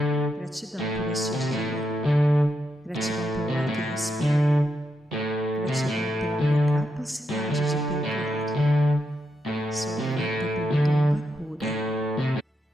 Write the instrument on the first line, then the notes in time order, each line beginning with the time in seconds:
overdriven electric guitar
Already playing: D3
0.79 A2
1.34 C3
1.52 A2
2.05 D3
2.96 A2
3.49 C3
3.68 A2
4.21 D3
5.13 A2
5.68 C3
5.87 A2
6.40 D3
7.30 A2
7.50 D3
8.04 A2
8.56 D3
9.46 A2
9.99 C3
10.17 A2
10.71 D3
11.62 A2
12.18 C3
12.35 A2